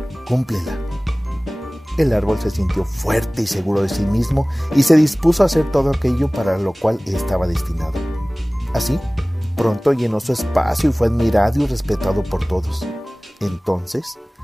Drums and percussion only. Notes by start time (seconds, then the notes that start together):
0.10 closed hi-hat
0.26 closed hi-hat
0.51 closed hi-hat
0.67 closed hi-hat
0.91 closed hi-hat
1.07 kick, cross-stick, closed hi-hat
1.31 closed hi-hat
1.47 closed hi-hat
1.72 closed hi-hat
1.87 closed hi-hat
2.12 closed hi-hat
2.29 closed hi-hat
2.53 closed hi-hat
2.69 kick, cross-stick, closed hi-hat
2.93 closed hi-hat
3.09 closed hi-hat
3.34 closed hi-hat
3.51 snare
3.75 snare
3.91 snare
4.31 kick
4.72 snare
4.96 snare
5.12 closed hi-hat
5.35 closed hi-hat
5.52 closed hi-hat
5.76 closed hi-hat
5.93 kick, cross-stick, closed hi-hat
6.17 closed hi-hat
6.34 closed hi-hat
6.58 closed hi-hat
6.75 closed hi-hat
6.99 closed hi-hat
7.15 closed hi-hat
7.55 kick, cross-stick, closed hi-hat
7.96 closed hi-hat
8.36 closed hi-hat
8.60 closed hi-hat
8.76 closed hi-hat
9.01 closed hi-hat
9.17 kick, cross-stick, closed hi-hat
9.41 closed hi-hat
9.58 closed hi-hat
9.82 closed hi-hat
9.99 closed hi-hat
10.23 closed hi-hat
10.39 closed hi-hat
10.79 kick, cross-stick, closed hi-hat
11.19 closed hi-hat
11.60 closed hi-hat
11.84 closed hi-hat
12.00 closed hi-hat
12.25 closed hi-hat
12.41 kick, cross-stick, closed hi-hat
12.65 closed hi-hat
12.82 closed hi-hat
13.06 closed hi-hat
13.23 closed hi-hat
13.47 closed hi-hat